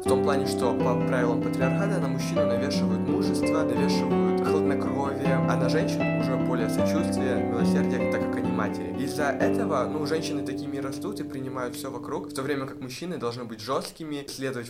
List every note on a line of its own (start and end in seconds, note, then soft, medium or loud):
0.06 2.34 G2 medium
0.06 0.77 G4 medium
0.25 0.60 C4 soft
0.44 1.63 E4 soft
0.62 0.99 C4 soft
0.80 1.60 E3 medium
0.80 1.59 B4 medium
1.00 1.40 C4 soft
1.20 2.37 D4 soft
1.41 1.80 C4 soft
1.61 2.36 E3 soft
1.61 2.33 E5 medium
1.81 2.19 C4 soft
2.02 2.37 E4 soft
2.20 2.37 C4 soft
2.36 4.41 G2 medium
2.36 3.37 D5 medium
2.57 2.89 C4 soft
2.73 3.75 F#3 soft
2.90 3.23 C4 soft
3.08 4.10 D3 soft
3.25 3.42 C4 soft
3.42 4.46 D4 soft
3.42 3.75 C5 medium
3.58 3.91 C4 soft
3.76 4.09 F#3 soft
3.76 4.09 A4 medium
3.93 4.26 C4 soft
4.10 4.46 F#3 soft
4.10 4.45 F#4 medium
4.27 4.45 C4 soft
4.46 6.73 G2 medium
4.46 4.85 G4 medium
4.66 5.04 C4 soft
4.86 5.25 E4 medium
5.05 5.42 C4 medium
5.25 5.98 E3 medium
5.25 5.97 C5 medium
5.43 5.80 C4 soft
5.62 6.76 D4 soft
5.81 6.19 C4 medium
6.00 6.77 E3 soft
6.00 6.74 E5 medium
6.20 6.58 C4 soft
6.40 6.78 E4 medium
6.59 6.78 C4 soft
6.78 9.38 G2 medium
6.78 7.95 D5 medium
6.97 7.36 C4 medium
7.17 7.99 F#4 medium
7.37 7.79 C4 soft
7.59 8.43 F#3 medium
7.80 8.20 C4 soft
7.99 9.40 D4 soft
7.99 8.42 C5 medium
8.21 8.68 C4 soft
8.44 9.40 F#3 soft
8.44 8.91 A4 medium
8.69 9.18 C4 soft
8.94 9.41 F#4 soft
9.20 9.41 C4 soft
9.40 12.82 G2 soft
9.40 12.83 D3 soft
9.40 12.83 B3 soft
9.40 12.83 D4 soft
9.40 12.84 G4 soft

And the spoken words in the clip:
в том плане, что по правилам патриархата на мужчину навешивают мужество, навешивают хладнокровие, а на женщин уже более сочувствие, милосердие, так как они матери. Из-за этого, ну, женщины такими растут и принимают все вокруг, в то время как мужчины должны быть жесткими, следовать